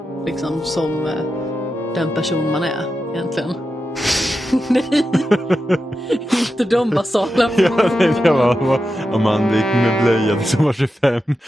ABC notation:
X:1
M:4/4
L:1/16
Q:1/4=68
K:Fm
V:1 name="French horn"
B6 c2 d6 B2 | A4 G8 z4 | z8 G4 B4 |]
V:2 name="French horn"
D4 E4 F8 | =E4 E6 F2 G4 | B2 A2 G2 F2 =E8 |]
V:3 name="French horn" clef=bass
G,2 F,2 G,2 A,2 B,2 G,2 A,2 B,2 | C12- C2 z2 | B,6 A,2 G,6 =E, G, |]
V:4 name="French horn" clef=bass
D,4 C,4 B,,4 D,4 | C,12- C,2 z2 | F,,8 C,8 |]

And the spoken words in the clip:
Liksom som eh, den person man är egentligen. Nej, inte de basala funktionerna. Jag bara, Amanda gick med blöja tills hon var 25.